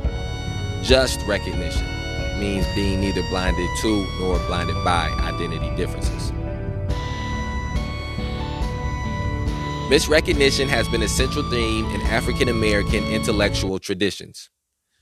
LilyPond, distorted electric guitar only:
\new Staff \with { instrumentName = "Distorted electric guitar" } { \clef bass \time 4/4 \key d \major \tempo 4 = 70 r1 | r1 | <d, a, d>8 <d, a,>8 <d, a,>8 <d, a, d>8 <d, a,>8 <d, a,>8 <d, a, d>8 <d, a,>8 | <a, e a>8 <a, e>8 <a, e>8 <a, e a>8 <a, e>8 <a, e>8 <a, e a>8 <a, e>8 | }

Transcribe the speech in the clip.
Just recognition means being neither blinded to nor blinded by identity differences. Misrecognition has been a central theme in African American intellectual traditions.